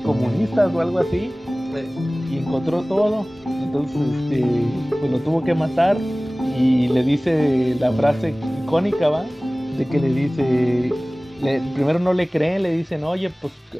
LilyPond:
\new Staff \with { instrumentName = "Felt piano" } { \time 4/4 \key a \minor \tempo 4 = 61 << { r4 a'4 r2 | r4 a'4 r2 | r4 a'4 r2 | } \\ { a,8 c'4 c'8 e8 c'8 a'8 c'8 | d8 c'4 c'8 a8 c'8 a'8 c'8 | a,8 c'4 c'8 e8 c'8 a'8 c'8 | } >> }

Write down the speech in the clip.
comunistas o algo así. Y encontró todo. Entonces, este, pues lo tuvo que matar y le dice la frase icónica, ¿va? de que le dice, le, primero no le creen, le dicen, oye, pues